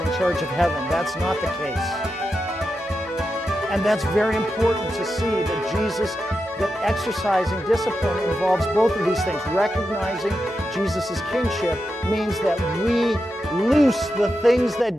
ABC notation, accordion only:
X:1
M:4/4
L:1/16
Q:"Swing" 1/4=211
K:Amix
V:1 name="Accordion"
B2 d2 c2 B2 d2 c2 d4 | A2 c3/2 e/2 d2 f2 g2 e2 f2 g2 | f2 e2 d2 c2 c2 B2 c4 | d2 e2 d2 c2 B2 A2 A2 c B |
A3 B c2 B2 A4 z2 c2 | [K:Emix] B2 B2 c2 d2 e2 c2 d2 e2 | d2 B3/2 d/2 c2 d2 B2 G2 A2 c2 | B2 B2 c2 d2 e2 c2 d2 e2 |
f2 d2 e2 f2 d2 e2 f2 c2 | B2 B2 c2 d2 e2 c2 d2 e2 | c2 A2 B2 c2 A2 G2 A2 c2 | B2 B2 c2 d2 e2 c2 d2 d2 |
e12 z2 c2 |]